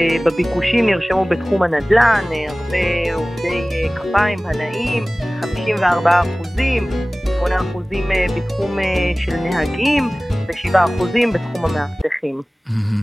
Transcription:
Already playing: F#1
0.08 C#3 E3 A#3 C#4 F#4 A#4
0.30 D4 B4
0.41 B1 B2 F#3 A3 D4 F#4 C#5
0.77 B2 F#3 A3 D4 F#4
1.11 E2 E3 B3 D4 G#4
1.33 B3 D4 G#4
1.45 E3 B3 D4 G#4
1.79 A1 C#3 E3 A3 C#4 G#4
2.01 B4
2.13 B1 C#3 E3 A3 C#4 G#4 A4
2.35 G4
2.47 C#2 C#3 E3 A3 C#4 G#4
2.68 A3 C#4 G#4 B4
2.81 G#1 C#3 E3 A3 C#4 G#4 C#5
3.05 A4
3.15 A#1 C#3 E3 A#3 C#4 F#4 A#4
3.37 B4
3.49 C#2 C#3 E3 A#3 C#4 F#4 C#5
3.70 D5
3.82 E2 C#3 E3 A#3 C#4 F#4 C#5
4.03 A#3 C#4 F#4, muted upright bass stroke
4.16 F#2 C#3 E3 A#3 C#4 F#4 A#4
4.38 G#4
4.50 B2 F#3 A3 D4 F#4 A4
4.73 B4
4.84 A2 B2 F#3 A3 D4 C#5
4.88 F#4
5.06 E5
5.18 B2 F#3 A3 D4 D5
5.22 F#4
5.41 A3 D4 F#4 E5
5.52 A2 B2 F#3 A3 D4 F#4
5.57 C#5
5.77 C5
5.87 G#2 D3 F#3 B3 F#4 G#4
5.92 B4
6.11 D5
6.21 F#2 D3 F#3 B3 F#4 G#4 E5
6.44 F#5
6.55 C#2 C#3 G#3 B3 F4 G#4 F5
6.76 B3 F4 G#4
6.89 B1 C#3 G#3 B3 F4 G#4 B4
7.13 D5
7.23 A1 C#3 E3 A3 C#4 F#4 C#5
7.46 A4
7.57 G#1 C#3 E3 A3 C#4 F#4
7.92 F#1 C#3 E3 A3 C#4 F#4
8.13 A3 C#4 F#4 A4
8.26 A1 C#3 E3 A3 C#4 F#4 B4
8.49 C#5
8.60 D2 D3 F3 C4 D4 A4 D5
8.83 C5
8.94 C2 D3 F3 C4 D4 A4 D5
9.16 E5
9.28 G1 D3 F3 B3 D4 G4 F5
9.48 B3 D4 G4 F#5
9.62 D2 D3 F3 B3 D4 G4 G5
9.85 A5
9.96 E2 C#3 E3 A3 C#4 G#4 G#5
10.20 B4
10.30 G#2 C#3 E3 A3 C#4 G#4 E5
10.50 G#5, muted upright bass stroke
10.64 F#2 C#3 E3 A#3 C#4 F#4 A#5
10.84 A#3 C#4 F#4 G#5
10.97 A#2 C#3 E3 A#3 C#4 F#4 F#5
11.17 muted upright bass stroke
11.21 E5
11.31 B2 F#3 A3 D4 F#4
11.55 D5
11.65 F#2 B2 F#3 A3 D4 F#4
11.69 F#5
11.99 E2

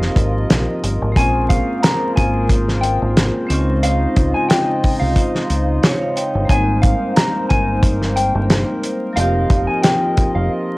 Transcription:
Already playing: F3 A#3 C4 D#4 F4 G4 A#4 D#5 F5
0.02 snare
0.16 G#1, kick, closed hi-hat
0.50 A#1, snare, closed hi-hat
0.83 G1, closed hi-hat
1.02 G#1
1.12 G#3 A#3 C4, kick
1.16 A#1 A#3 C#4 F4 G#4 A#4 C5 G#5, closed hi-hat
1.49 F5, kick, closed hi-hat
1.83 A#5, snare, closed hi-hat
2.16 G#1 G#5, kick, closed hi-hat
2.49 kick, closed hi-hat
2.68 snare
2.81 G5, closed hi-hat
3.02 G#1
3.17 snare, closed hi-hat
3.47 C#2 C#3 G#3 C4 C#4 D#4 F4 D#5, closed hi-hat
3.52 D#4 F4
3.83 F5, closed hi-hat
4.16 C#2, kick, closed hi-hat
4.34 G#5
4.49 G5, snare, closed hi-hat
4.84 kick, open hi-hat
5.00 C2 F5
5.16 kick, closed hi-hat
5.35 snare
5.50 C#2, closed hi-hat
5.83 C#5, snare, closed hi-hat
6.01 F5
6.16 G5, closed hi-hat
6.35 G1
6.45 G#3 A#3 C4 D#4 A#4 C5
6.49 G#1 G3 D#4 G#5, kick, closed hi-hat
6.82 F5, kick, closed hi-hat
7.16 A#5, snare, closed hi-hat
7.49 G1 G#5, kick, closed hi-hat
7.83 kick, closed hi-hat
8.02 snare
8.16 G5, closed hi-hat
8.35 G1
8.50 snare, closed hi-hat
8.83 closed hi-hat
9.13 F1 F3 A#3 C4 F4 D#5 F5, closed hi-hat
9.19 D#4 G4
9.50 F1, kick, closed hi-hat
9.67 G#5
9.82 G5, snare, closed hi-hat
10.17 kick, closed hi-hat
10.35 F1 F5

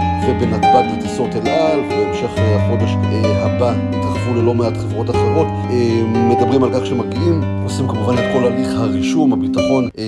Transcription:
Already playing: F2 G#5
0.01 D4
0.22 G#3
0.42 F3
0.63 G#3 G5
0.84 A#3
1.05 G#3
1.24 F3
1.45 D4 F5
1.67 G#3
1.90 D4 G#4
2.14 G#3
2.36 G2 D#5
2.59 D4
2.80 B3
3.03 B4
3.24 B3 D5
3.46 C4
3.68 B3
3.92 B4
4.15 G#2 C5
4.39 F4
4.63 C4
4.90 G#3
5.14 G2 G#4
5.38 D#4
5.64 C4
5.89 G3
6.14 C4 G4
6.38 D4
6.64 C4
6.90 G3
7.15 G2
7.42 D4
7.69 B3
7.94 B4
8.12 C3 G3 C4
8.17 D#5
9.58 D5

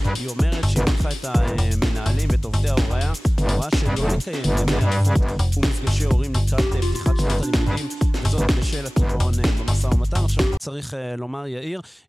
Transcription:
0.04 G2, closed hi-hat, shaker
0.15 open hi-hat
0.28 closed hi-hat, shaker
0.39 kick, closed hi-hat, shaker
0.52 snare, closed hi-hat, shaker
0.63 G1, open hi-hat
0.76 G1, closed hi-hat, shaker
0.87 kick, snare, closed hi-hat, shaker
1.00 kick, shaker
1.11 open hi-hat
1.24 closed hi-hat, shaker
1.34 G1, kick, closed hi-hat, shaker
1.47 closed hi-hat, shaker
1.58 F1, open hi-hat
1.71 closed hi-hat, shaker
1.82 kick, snare, closed hi-hat, shaker
1.95 closed hi-hat, shaker
2.06 G1, open hi-hat
2.19 closed hi-hat, shaker
2.30 kick, closed hi-hat, shaker
2.43 closed hi-hat, shaker
2.53 G1, open hi-hat
2.67 closed hi-hat, shaker
2.77 kick, snare, closed hi-hat, shaker
2.90 F1, shaker
3.01 open hi-hat
3.14 closed hi-hat, shaker
3.25 kick, closed hi-hat, shaker
3.38 G1, open hi-hat, shaker
3.49 open hi-hat
3.62 closed hi-hat, shaker
3.73 kick, snare, closed hi-hat, shaker
3.85 G2, closed hi-hat, shaker
3.96 F1, open hi-hat
4.09 closed hi-hat, shaker
4.20 closed hi-hat, shaker
4.33 snare, closed hi-hat, shaker
4.44 G1, open hi-hat
4.57 closed hi-hat, shaker
4.68 snare, closed hi-hat, shaker
4.81 G2, closed hi-hat, shaker
4.92 open hi-hat
5.05 closed hi-hat, shaker
5.15 G1, kick, closed hi-hat, shaker
5.28 closed hi-hat, shaker
5.39 F1, open hi-hat
5.52 closed hi-hat, shaker
5.63 kick, snare, closed hi-hat, shaker
5.76 closed hi-hat, shaker
5.87 G1, open hi-hat
6.00 closed hi-hat, shaker
6.11 kick, closed hi-hat, shaker
6.24 closed hi-hat, shaker
6.34 G1, open hi-hat
6.47 closed hi-hat, shaker
6.58 G4, kick, snare, closed hi-hat, shaker
6.71 F1, shaker
6.82 F4, open hi-hat
6.95 F4, closed hi-hat, shaker
7.06 F4, kick, closed hi-hat, shaker
7.19 G1, open hi-hat, shaker
7.30 open hi-hat
7.43 D4, closed hi-hat, shaker
7.53 kick, snare, closed hi-hat, shaker
7.66 G2, closed hi-hat, shaker
7.77 open hi-hat
7.90 closed hi-hat, shaker
8.01 kick, closed hi-hat, shaker
8.14 snare, closed hi-hat, shaker
8.25 G1, open hi-hat
8.38 G1, closed hi-hat, shaker
8.49 kick, snare, closed hi-hat, shaker
8.62 kick, shaker
8.73 open hi-hat
8.85 closed hi-hat, shaker
8.96 G1, kick, closed hi-hat, shaker
9.09 closed hi-hat, shaker
9.20 F1, open hi-hat
9.33 closed hi-hat, shaker
9.44 kick, snare, closed hi-hat, shaker
9.57 closed hi-hat, shaker
9.68 G1, open hi-hat
9.81 closed hi-hat, shaker
9.92 kick, closed hi-hat, shaker
10.04 closed hi-hat, shaker
10.15 G1, open hi-hat
10.28 closed hi-hat, shaker
10.39 G4, kick, snare, closed hi-hat, shaker
10.52 F1, shaker

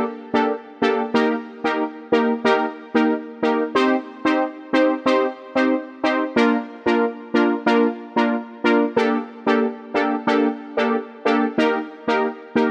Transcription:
0.34 A#3 D4 G4 A4
0.82 A#3 D4 G4 A4
1.14 A#3 D#4 G4 A#4
1.64 A#3 D#4 G4 A#4
2.12 A#3 D#4 G4 A#4
2.44 A#3 D#4 G4 A#4
2.94 A#3 D#4 G4 A#4
3.43 A#3 D#4 G4 A#4
3.75 C4 D#4 G4 C5
4.25 C4 D#4 G4 C5
4.73 C4 D#4 G4 C5
5.06 C4 D#4 G4 C5
5.55 C4 D#4 G4 C5
6.03 C4 D#4 G4 C5
6.36 A#3 D4 F4 A#4
6.86 A#3 D4 F4 A#4
7.34 A#3 D4 F4 A#4
7.66 A#3 D4 F4 A#4
8.16 A#3 D4 F4 A#4
8.64 A#3 D4 F4 A#4
8.96 A#3 D4 G4 A4
9.47 A#3 D4 G4 A4
9.94 A#3 D4 G4 A4
10.27 A#3 D4 G4 A4
10.77 A#3 D4 G4 A4
11.25 A#3 D4 G4 A4
11.58 A#3 D#4 G4 A#4
12.08 A#3 D#4 G4 A#4
12.55 A#3 D#4 G4 A#4

